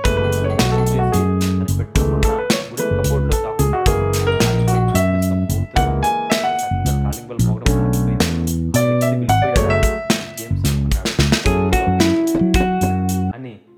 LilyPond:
<<
  \new Staff \with { instrumentName = "Grand piano" } { \time 7/8 \key fis \minor \tempo 4 = 111 b'16 b'8 cis''16 fis'16 a'8 fis'16 gis'4 r8 | r8 a'16 b'16 cis''8 b'4 a'8 gis'16 fis'16 | gis'8. ais'8. fis'8 e''4. | fis''8 gis''8 e''16 fis''4. r8. |
r2 d''8 e''8 fis''16 d''16 | cis''16 e''4. r4. r16 | <fis cis' e' a'>2.~ <fis cis' e' a'>8 | }
  \new Staff \with { instrumentName = "Grand piano" } { \clef bass \time 7/8 \key fis \minor <e gis a>2.~ <e gis a>8 | <e gis a>8 r4 <e gis a>8 r4. | <e gis ais>4. r2 | <e gis ais>4. r2 |
<d a cis'>4. r2 | <fis gis a>8 r2. | r2. r8 | }
  \new Staff \with { instrumentName = "Hollow-body jazz guitar" } { \time 7/8 \key fis \minor r2. r8 | r2. r8 | r2. r8 | r2. r8 |
r2. r8 | r2. r8 | gis'8 fis'8 e'4 fis'4. | }
  \new Staff \with { instrumentName = "Fretless electric bass" } { \clef bass \time 7/8 \key fis \minor fis,,4 b,,4 fis,4 fis,,16 r16 | cis,8 r4 r16 fis,,16 cis,8 r8 cis,16 r16 | fis,,4 ais,,4 fis,4 fis,,16 r16 | cis,8 r4 r16 fis,,16 cis,8 r8 ais,,16 r16 |
b,,4 e,4 b,4 gis,,16 r16 | fis,,8 r4 r16 fis,,16 cis,8 r8 cis,16 r16 | fis,8 r16 fis,8 r8 fis8. fis,4 | }
  \new DrumStaff \with { instrumentName = "Drums" } \drummode { \time 7/8 <hh bd>8 hh8 <hh sn>8 hh8 hh8 <hh sn>8 hh8 | <hh bd>8 <hh bd>8 <hh sn>8 hh8 hh8 <hh bd>8 hh8 | <hh bd>8 <hh sn>8 <hh sn>8 hh8 hh8 hh8 hh8 | <hh bd>8 hh8 <hh sn>8 hh8 hh8 hh8 hh8 |
<hh bd>8 hh8 <hh sn>8 hh8 hh8 hh8 hh8 | <hh bd>8 <hh bd>8 <hh sn>8 hh8 <hh sn>8 <hh bd>16 sn16 sn16 sn16 | <hh bd>8 <hh bd>8 <hh sn>8 hh8 <hh bd>8 hh8 hh8 | }
>>